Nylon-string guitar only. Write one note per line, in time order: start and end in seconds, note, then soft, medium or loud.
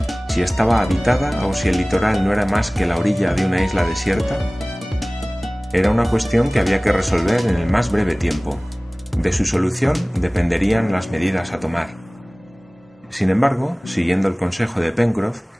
0.09 0.28 F#5 medium
0.30 0.68 E5 medium
0.70 0.89 D5 medium
0.91 1.10 C#5 loud
1.12 1.30 D5 medium
1.32 1.51 E5 medium
1.52 1.71 D5 medium
1.73 1.92 F#5 medium
1.94 2.13 E5 medium
2.14 2.53 F#5 medium
2.55 2.74 D5 loud
2.76 2.95 F#5 medium
2.96 3.25 D5 medium
3.27 3.37 E5 medium
3.38 3.56 F#5 loud
3.58 3.77 A#5 medium
3.79 3.98 B5 medium
4.20 4.39 C#5 loud
4.40 4.59 D5 medium
4.61 4.80 E5 medium
4.81 5.00 D5 medium
5.02 5.21 F#5 medium
5.23 5.41 E5 medium
5.43 5.82 F#5 medium
5.84 6.03 D5 loud
6.05 6.24 F#5 medium
6.25 6.54 D5 medium
6.56 6.66 E5 medium
6.66 6.85 F#5 medium
6.87 7.26 E5 medium
7.28 7.47 D5 medium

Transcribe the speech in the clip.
si estaba habitada o si el litoral no era más que la orilla de una isla desierta. Era una cuestión que había que resolver en el más breve tiempo. De su solución dependerían las medidas a tomar. Sin embargo, siguiendo el consejo de Pencroff,